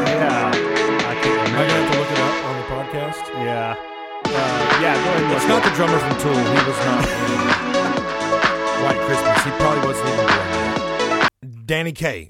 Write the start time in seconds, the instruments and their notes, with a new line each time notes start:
Already playing: felt piano C#3 F#3 B3 F#4, string section F#3 B4, supersaw synth B3 C#4 D4 F#4 D5, riser
0.06 marimba E5, kick, snare, closed hi-hat
0.17 felt piano C#3 F#3 B3 D4, closed hi-hat
0.30 supersaw synth B3 C#4 D4 F#4 C#5, open hi-hat
0.41 closed hi-hat
0.52 felt piano C#3 E3 A3 E4, string section E3 A4, supersaw synth E4 A4 C#5, marimba G#4, kick, snare, closed hi-hat
0.64 closed hi-hat
0.76 marimba A4, snare, open hi-hat
0.87 felt piano C#3 E3 A3 E4, supersaw synth E4 A4 C#5, closed hi-hat
0.99 supersaw synth E4 A4 C#5, kick, snare, closed hi-hat
1.11 closed hi-hat
1.22 felt piano C#3 E3 A3 E4, marimba A4, snare, open hi-hat
1.34 closed hi-hat
1.45 felt piano C#3 E3 A3 E4, supersaw synth E4 A4 C#5, kick, snare, closed hi-hat
1.58 marimba C#5, closed hi-hat
1.69 snare, open hi-hat
1.80 felt piano C#3 E3 A3 E4, supersaw synth E4 A4 C#5, closed hi-hat
1.92 supersaw synth E4 A4 C#5, marimba C#5, kick, snare, closed hi-hat
2.04 closed hi-hat
2.15 felt piano C#3 E3 A3 E4, snare, open hi-hat
2.27 closed hi-hat
2.39 string section G#4
4.25 string section D3 A3 F#4, supersaw synth D4 F#4 A4, synth pluck A4, kick, closed hi-hat, crash, downlifter, cabasa
4.36 clap, closed hi-hat, cabasa
4.48 detuned saw bass D2, open hi-hat, cabasa
4.60 supersaw synth D4 F#4 A4, synth pluck A4, closed hi-hat, cabasa
4.71 supersaw synth D4 F#4 A4, synth pluck A4, kick, clap, closed hi-hat, cabasa
4.83 closed hi-hat, cabasa
4.95 detuned saw bass D2, open hi-hat, cabasa
5.06 closed hi-hat, cabasa
5.18 supersaw synth D4 F#4 A4, synth pluck A4, kick, closed hi-hat, cabasa
5.30 closed hi-hat, cabasa
5.41 detuned saw bass D2, open hi-hat, cabasa
5.53 supersaw synth D4 F#4 B4, synth pluck B4, closed hi-hat, cabasa
5.64 kick, clap, closed hi-hat, cabasa
5.76 closed hi-hat, cabasa
5.88 detuned saw bass D2, supersaw synth D4 F#4 A4, synth pluck A4, open hi-hat, cabasa
5.99 closed hi-hat, cabasa
6.11 supersaw synth B3 C#4 D4 F#4 C#5, string section B3, synth pluck C#5, kick, closed hi-hat, cabasa
6.23 closed hi-hat, cabasa
6.34 detuned saw bass B1, open hi-hat, cabasa
6.46 supersaw synth B3 C#4 D4 F#4 C#5, synth pluck C#5, cabasa
6.57 supersaw synth B3 C#4 D4 F#4 C#5, synth pluck C#5, kick, clap, closed hi-hat, cabasa
6.69 closed hi-hat, cabasa
6.81 detuned saw bass B1, clap, open hi-hat, cabasa
6.92 closed hi-hat, cabasa
7.04 supersaw synth B3 C#4 D4 F#4 C#5, synth pluck C#5, kick, closed hi-hat, cabasa
7.16 closed hi-hat, cabasa
7.27 detuned saw bass B1, open hi-hat, cabasa
7.39 supersaw synth B3 C#4 D4 F#4 D5, synth pluck D6, open hi-hat, cabasa
7.50 kick, clap, closed hi-hat, cabasa
7.62 closed hi-hat, cabasa
7.74 detuned saw bass B1, supersaw synth B3 C#4 D4 F#4 C#5, synth pluck C#5, open hi-hat, cabasa
7.85 closed hi-hat, cabasa
7.97 string section A3 E4, supersaw synth E4 A4 C#5, synth pluck C#5, kick, closed hi-hat, cabasa
8.09 clap, closed hi-hat, cabasa
8.20 detuned saw bass A1, open hi-hat, cabasa
8.32 supersaw synth E4 A4 C#5, synth pluck C#5, closed hi-hat, cabasa
8.43 supersaw synth E4 A4 C#5, synth pluck C#5, kick, clap, closed hi-hat, cabasa
8.55 closed hi-hat, cabasa
8.67 detuned saw bass A1, open hi-hat, cabasa
8.79 closed hi-hat, cabasa
8.90 supersaw synth E4 A4 C#5, synth pluck C#5, kick, closed hi-hat, cabasa
9.02 closed hi-hat, cabasa
9.13 detuned saw bass A1, open hi-hat, cabasa
9.25 supersaw synth E4 A4 E5, synth pluck E5, closed hi-hat, cabasa
9.36 kick, clap, closed hi-hat, cabasa
9.48 closed hi-hat, cabasa
9.60 detuned saw bass A1, supersaw synth E4 A4 C#5, synth pluck C#5, open hi-hat, cabasa
9.71 closed hi-hat, cabasa
9.83 supersaw synth E4 A4 C#5, string section F#4, synth pluck C#5, kick, closed hi-hat, cabasa
9.95 closed hi-hat, cabasa
10.06 detuned saw bass A1, open hi-hat, cabasa
10.18 supersaw synth E4 A4 C#5, synth pluck C#5, closed hi-hat, cabasa
10.29 supersaw synth E4 A4 C#5, synth pluck C#5, kick, clap, closed hi-hat, cabasa
10.41 closed hi-hat, cabasa
10.53 detuned saw bass A1, clap, open hi-hat, cabasa
10.65 closed hi-hat, cabasa
10.76 supersaw synth E4 A4 C#5, synth pluck C#5, kick, closed hi-hat, cabasa
10.88 closed hi-hat, cabasa
10.99 detuned saw bass A1, supersaw synth E4 A4 B4, synth pluck B4, open hi-hat, cabasa
11.11 supersaw synth E4 A4 E5, synth pluck E5, open hi-hat, cabasa
11.23 kick, clap, closed hi-hat, cabasa